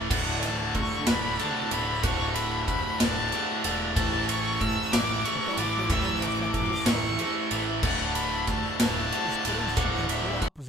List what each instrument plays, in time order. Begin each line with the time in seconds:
Already playing: overdriven electric guitar A3
0.09 picked electric bass D1, distorted electric guitar D2 A2 D3, harmonium D3 D4 F#4 A4 A5, violin F#5, glockenspiel A6, kick, crash
0.42 violin A5, ride
0.75 picked electric bass D2, violin C#6, glockenspiel E6, kick, ride
1.07 picked electric bass D1, distorted electric guitar D2 A2 D3, violin B5, glockenspiel F#6, snare, ride
1.38 distorted electric guitar D2 A2 D3, violin A5, ride
1.70 picked electric bass D1, distorted electric guitar D2 A2 D3, violin B5, glockenspiel A6, ride
2.03 picked electric bass D1, distorted electric guitar D2 A2 D3, violin C#6, glockenspiel F#6, kick, ride
2.34 violin B5, ride
2.66 picked electric bass D2, violin B5, glockenspiel F#6, kick, ride
2.99 picked electric bass D1, distorted electric guitar D2 A2 D3, violin A5, glockenspiel F#6, snare, ride
3.32 distorted electric guitar D2 A2 D3, ride
3.64 picked electric bass E1, distorted electric guitar D2 A2 D3, glockenspiel A6, ride
3.96 picked electric bass A1, distorted electric guitar A2 E3 A3, harmonium C#4 E4, violin A5, glockenspiel A6, kick, ride
4.29 violin C#6, ride
4.60 picked electric bass A2, violin E6, glockenspiel E6, kick, ride
4.92 picked electric bass A1, distorted electric guitar A2 E3 A3, violin D6, glockenspiel F#6, snare, ride
5.24 distorted electric guitar A2 E3 A3, violin C#6, ride
5.57 picked electric bass A1, distorted electric guitar A2 E3 A3, violin D6, glockenspiel A6, ride
5.90 picked electric bass A1, distorted electric guitar A2 E3 A3, violin E6, glockenspiel C#7, kick, ride
6.22 violin D6, ride
6.53 picked electric bass A2, violin D6, glockenspiel E6, kick, ride
6.86 picked electric bass A1, distorted electric guitar A2 E3 A3, violin C#6, glockenspiel E6, snare, ride
7.18 distorted electric guitar A2 E3 A3, ride
7.50 picked electric bass A1, distorted electric guitar A2 E3 A3, glockenspiel A6, ride
7.82 picked electric bass D1, distorted electric guitar D2 A2 D3, harmonium D3 D4 F#4 A5, violin F#5, glockenspiel A6, kick, crash
8.14 violin B5, ride
8.47 picked electric bass D2, violin A5, glockenspiel E6, kick, ride
8.80 picked electric bass D1, distorted electric guitar D2 A2 D3, violin A5, glockenspiel F#6, snare, ride
9.12 distorted electric guitar D2 A2 D3, ride
9.45 picked electric bass D1, distorted electric guitar D2 A2 D3, glockenspiel A6, ride
9.77 picked electric bass D1, distorted electric guitar D2 A2 D3, violin F#5, glockenspiel D6, kick, ride
10.09 violin E5, ride
10.42 picked electric bass D2, violin F#5, glockenspiel F#6, kick, ride